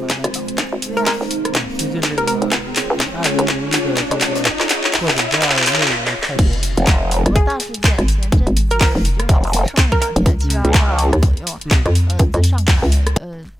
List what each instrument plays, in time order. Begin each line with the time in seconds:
Already playing: analog synth pad G#3 C4 F4 C5, riser
0.09 kick, snare, clap, closed hi-hat
0.24 fm bass G#1, cross-stick, closed hi-hat
0.34 closed hi-hat, open hi-hat
0.48 closed hi-hat
0.58 fm bass F1, analog synth pad D#4, kick, clap, closed hi-hat
0.73 fm bass G#1
0.82 closed hi-hat, open hi-hat
0.97 synth pluck A#4, closed hi-hat
1.06 synth pluck A#4, kick, snare, clap, closed hi-hat, open hi-hat
1.21 fm bass F1, snare
1.31 closed hi-hat, open hi-hat
1.45 cross-stick, closed hi-hat
1.55 fm bass F1, kick, clap, closed hi-hat
1.79 closed hi-hat, open hi-hat
2.03 kick, snare, clap, closed hi-hat
2.18 synth pluck A#4, closed hi-hat
2.27 synth pluck A#4, closed hi-hat, open hi-hat
2.42 fm bass F1, closed hi-hat
2.51 fm bass C#2, analog synth pad C#4 F4 C#5, kick, clap, closed hi-hat
2.76 clap, closed hi-hat, open hi-hat
2.90 fm bass C#2
3.00 kick, snare, clap, closed hi-hat
3.24 clap, closed hi-hat, open hi-hat
3.39 fm bass D#2, closed hi-hat
3.48 kick, clap, closed hi-hat
3.73 clap, closed hi-hat, open hi-hat
3.96 kick, snare, clap, closed hi-hat
4.11 fm bass F2, closed hi-hat
4.21 snare, clap, closed hi-hat, open hi-hat
4.35 snare, closed hi-hat
4.45 fm bass C#2, kick, snare, clap, closed hi-hat
4.60 fm bass F2, snare, clap, closed hi-hat
4.69 clap, closed hi-hat, open hi-hat
4.84 clap, closed hi-hat
4.93 kick, snare, clap, closed hi-hat, open hi-hat
5.08 fm bass C#2, snare, clap, closed hi-hat
5.18 kick, clap, closed hi-hat, open hi-hat
5.32 clap, closed hi-hat
5.42 fm bass C#2, kick, clap, closed hi-hat
5.49 clap
5.56 clap
5.61 clap
5.66 clap, closed hi-hat, open hi-hat
5.73 clap
5.81 clap
5.85 clap
5.90 snare
6.07 snare
6.23 snare
6.39 fm bass F1, analog synth pad G#3 C4 F4 C5, kick, closed hi-hat, crash
6.53 closed hi-hat
6.63 closed hi-hat, open hi-hat
6.77 wobble bass F1, closed hi-hat
6.87 kick, snare, clap, closed hi-hat
7.11 closed hi-hat, open hi-hat
7.26 fm bass G1, cross-stick, closed hi-hat
7.36 synth pluck G#4, kick, closed hi-hat
7.50 closed hi-hat
7.60 snare, closed hi-hat, open hi-hat
7.74 closed hi-hat
7.84 kick, snare, clap, closed hi-hat
7.98 fm bass G#1, cross-stick, closed hi-hat
8.08 closed hi-hat, open hi-hat
8.23 closed hi-hat
8.32 fm bass F1, analog synth pad D#4, kick, closed hi-hat
8.47 fm bass G#1, closed hi-hat
8.56 closed hi-hat, open hi-hat
8.71 synth pluck A#4, closed hi-hat
8.81 synth pluck A#4, kick, snare, clap, closed hi-hat, open hi-hat
8.95 fm bass F1, snare
9.05 closed hi-hat, open hi-hat
9.20 cross-stick, closed hi-hat
9.29 wobble bass F1, kick, closed hi-hat
9.44 closed hi-hat
9.53 closed hi-hat, open hi-hat
9.68 closed hi-hat
9.77 kick, snare, clap, closed hi-hat
9.92 synth pluck A#4, kick, closed hi-hat
10.02 synth pluck A#4, closed hi-hat, open hi-hat
10.16 fm bass F1, closed hi-hat
10.26 fm bass C#2, analog synth pad G#3 C#4 F4 C#5, kick, closed hi-hat
10.41 closed hi-hat
10.50 closed hi-hat, open hi-hat
10.65 wobble bass C#2, closed hi-hat
10.74 kick, snare, clap, closed hi-hat
10.99 closed hi-hat, open hi-hat
11.13 fm bass D#2, cross-stick, closed hi-hat
11.23 kick, closed hi-hat
11.37 closed hi-hat
11.47 closed hi-hat, open hi-hat
11.61 closed hi-hat
11.71 kick, snare, clap, closed hi-hat
11.86 fm bass F2, cross-stick, closed hi-hat
11.95 closed hi-hat, open hi-hat
12.10 closed hi-hat
12.19 fm bass C#2, kick, closed hi-hat
12.34 fm bass F2, closed hi-hat
12.44 closed hi-hat, open hi-hat
12.58 closed hi-hat
12.67 kick, snare, clap, closed hi-hat, open hi-hat
12.82 fm bass C#2, snare
12.92 closed hi-hat, open hi-hat
13.07 cross-stick, closed hi-hat